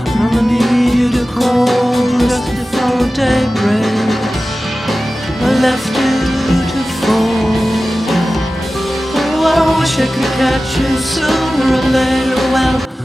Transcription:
<<
  \new Staff \with { instrumentName = "Lead electric guitar" } { \time 4/4 \key d \mixolydian \tempo 4 = 112 a'8 b'8 c''8 d''4 e''8 d''8 d''16 c''16 | b'16 a'16 g'8. b'16 d''8 e''4 r4 | r8 d''16 c''16 d''8. e''16 e''8. d''16 e''8 d''8 | e''8. c''8. b'8 b'8 d''8 c''8. r16 |
r8 d''16 c''16 d''8. e''16 e''8. d''16 e''8 fis''8 | e''2. r4 | }
  \new Staff \with { instrumentName = "Overdriven electric guitar" } { \clef bass \time 4/4 \key d \mixolydian r1 | r1 | <d a d'>8 <d a d'>8 <d a d'>8 <d a d'>8 <d a d'>8 <d a d'>8 <d a d'>8 <d a d'>8 | <e, b, e>8 <e, b, e>8 <e, b, e>8 <e, b, e>8 <e, b, e>8 <e, b, e>8 <e, b, e>8 <c g c'>8 |
<c g c'>8 <c g c'>8 <c g c'>8 <c g c'>8 <c g c'>8 <c g c'>8 <c g c'>8 <c g c'>8 | <c g c'>8 <c g c'>8 <c g c'>8 <c g c'>8 <c g c'>8 <c g c'>8 <c g c'>8 <c g c'>8 | }
  \new Staff \with { instrumentName = "Overdriven electric guitar" } { \clef bass \time 4/4 \key d \mixolydian r1 | r1 | <d a d'>8 <d a d'>8 <d a d'>8 <d a d'>8 <d a d'>8 <d a d'>8 <d a d'>8 <d a d'>8 | <e, b, e>8 <e, b, e>8 <e, b, e>8 <e, b, e>8 <e, b, e>8 <e, b, e>8 <e, b, e>8 <c g c'>8 |
<c g c'>8 <c g c'>8 <c g c'>8 <c g c'>8 <c g c'>8 <c g c'>8 <c g c'>8 <c g c'>8 | <c g c'>8 <c g c'>8 <c g c'>8 <c g c'>8 <c g c'>8 <c g c'>8 <c g c'>8 <c g c'>8 | }
  \new Staff \with { instrumentName = "Clean electric guitar" } { \clef bass \time 4/4 \key d \mixolydian <d a d'>8 <d a>8 <d a>8 <d a>8 <d a>8 <d a>8 <d a>8 <d a d'>8 | <g, d g>8 <g, d>8 <g, d>8 <g, d>8 <d fis a>8 <d fis>8 <d fis>8 <d fis a>8 | <d a d'>8 <d a>8 <d a>8 <d a>8 <d a>8 <d a>8 <d a d'>8 r8 | <e, b, e>8 <e, b,>8 <e, b,>8 <e, b,>8 <e, b,>8 <e, b,>8 <e, b, e>8 <c e g>8 |
r1 | r1 | }
  \new Staff \with { instrumentName = "Picked electric bass" } { \clef bass \time 4/4 \key d \mixolydian d,8 d,8 d,8 d,8 d,8 fis,8 g,8 fis,,8 | g,,8 g,,8 g,,8 g,,8 d,8 fis,8 g,8 d,8 | d,8 d,8 d,8 d,8 d,4 d,8 d,8 | e,,8 e,,8 e,,8 e,,8 e,,4 d,8 c,8 |
c,8 c,8 c,8 c,8 c,4 c,8 c,8 | c,8 c,8 c,8 c,8 c,4 c,8 fis,8 | }
  \new DrumStaff \with { instrumentName = "Drums" } \drummode { \time 4/4 <hh bd>8 <hh bd>8 <hh sn>8 <hh bd>8 <hh bd>8 hh8 <hh sn>8 hh8 | <hh bd>8 <hh bd>8 <hh sn>8 <hh bd>8 <bd sn>8 sn8 sn16 sn16 sn16 sn16 | <cymc bd>4 <hho sn>8. bd16 <hho bd>4 <hho sn>8 bd16 sn16 | <hho bd>4 <hho sn>8. bd16 <hho bd>4 <hho sn>8 bd8 |
hho4 <hho sn>8. bd16 <hho bd>4 <hho sn>8 bd8 | <hho bd>4 <hho sn>8. bd16 <hho bd>4 <hho sn>8 bd16 sn16 | }
>>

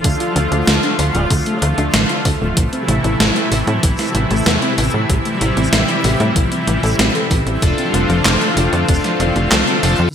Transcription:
<<
  \new Staff \with { instrumentName = "Analog polysynth" } { \time 4/4 \key a \phrygian \tempo 4 = 95 r1 | r1 | r1 | <d' f' a'>2. <d' f' a'>8 <d' f' a'>8 | }
  \new Staff \with { instrumentName = "Analog synth pad" } { \clef bass \time 4/4 \key a \phrygian << { <d f f'>1 | <c e e'>1~ | <c e e'>1 | <d a f'>1 | } \\ { a1~ | a1 | g1 | c'1 | } >> }
  \new Staff \with { instrumentName = "Synth arpeggio sound" } { \clef bass \time 4/4 \key a \phrygian d16 f'16 d16 a16 d16 d'16 d16 f'16 d16 a16 d16 d'16 d16 f'16 d16 a16 | c16 c'16 c16 e'16 c16 a16 c16 c'16 c16 e'16 c16 a16 c16 c'16 c16 e'16 | c16 a16 c16 c'16 c16 e'16 c16 a16 c16 c'16 c16 a'16 c'16 a'16 c'16 c'16 | c16 c'16 c16 f16 c16 a16 c16 c'16 c16 f16 c16 a16 c16 c'16 c16 f16 | }
  \new Staff \with { instrumentName = "Analog synth bass" } { \clef bass \time 4/4 \key a \phrygian d,16 r16 d,16 d,16 d,16 r16 d,16 d,,16 d,16 r16 d,16 d,16 a,,16 r16 d,16 d,,16 | a,,16 r16 a,,16 a,,16 a,,16 r16 a,,16 a,16 a,,16 r16 a,,16 a,,16 e,16 r16 a,,16 a,16 | a,,16 r16 a,,16 a,,16 a,,16 r16 a,,16 a,16 a,,16 r16 a,,16 a,,16 a,,16 r16 a,,16 a,,16 | f,,16 r16 f,,16 f,,16 f,,16 r16 f,,16 f,16 f,,16 r16 f,,16 f,,16 c,16 r16 f,,16 f,16 | }
  \new DrumStaff \with { instrumentName = "Drums" } \drummode { \time 4/4 <hh bd>16 hh16 hh16 hh16 <hh sn>16 hh16 hho16 hh16 <hh bd>16 hh16 hh16 hh16 <hh sn>16 hh16 <hho bd>8 | <hh bd>16 hh16 hh16 hh16 <hh sn>16 hh16 hho16 hh16 <hh bd>16 <hh sn>16 hh16 hh16 <hh sn>16 hh16 hho8 | <hh bd>16 hh16 hh16 hh16 <hh sn>16 hh16 <hho sn>16 hh16 <hh bd>16 hh16 hh16 hh16 <hh sn>16 hh16 <hho bd>16 hh16 | <hh bd>16 hh16 hh16 hh16 <hc hh sn>16 hh16 hho16 hh16 <hh bd>16 <hh sn>16 hh16 hh16 <hc hh sn>16 hh16 hho8 | }
>>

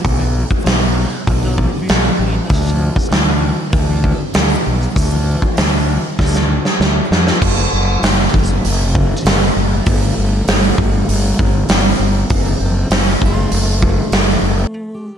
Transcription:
<<
  \new Staff \with { instrumentName = "Fingered electric bass" } { \clef bass \time 4/4 \key fis \phrygian \tempo 4 = 98 b,,4 b,,4 b,,4 b,,8 a,,8 | d,4 d,4 d,4 d,8 b,,8 | d,4 d,4 d,4 d,8 f,8 | fis,,8 fis,,8 fis,,8 fis,,8 fis,,4 fis,,8 fis,,8 |
g,,8 g,,8 g,,8 g,,8 g,,8 g,,8 g,,8 g,,8 | fis,,8 fis,,8 fis,,8 fis,,8 fis,,4 fis,,8 fis,,8 | }
  \new DrumStaff \with { instrumentName = "Drums" } \drummode { \time 4/4 <hho bd>8. bd16 <hho sn>4 <hho bd>8 bd8 <hho sn>4 | <hho bd>8. bd16 <hho sn>4 <hho bd>8 bd8 <hho sn>4 | <hho bd>8. bd16 <hho sn>4 <bd sn>16 sn8 sn16 sn8 sn16 sn16 | <cymc bd>4 <hho sn>16 sn16 bd8 hho8 bd8 <hho sn>16 sn8. |
<hho bd>4 <hho sn>8 bd8 hho8 bd8 <hho sn>4 | <hho bd>4 <hho sn>16 sn16 bd8 hho8 bd8 <hho sn>16 sn8. | }
>>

